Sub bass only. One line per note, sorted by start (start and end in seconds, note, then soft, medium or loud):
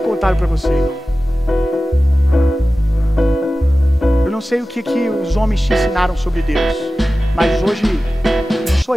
0.23 0.58 G#1 medium
0.65 0.86 F#1 medium
1.07 1.64 E1 medium
1.92 2.49 C#2 loud
2.59 2.74 A#1 medium
2.77 3.33 G#1 loud
3.61 3.97 C#2 medium
4.03 4.24 B1 medium
5.30 5.87 F#1 medium
5.97 6.11 E1 medium
6.15 6.72 E1 medium
6.99 7.35 G#1 medium
7.42 7.62 F#1 medium
7.84 8.41 E1 medium
8.69 8.82 C#2 loud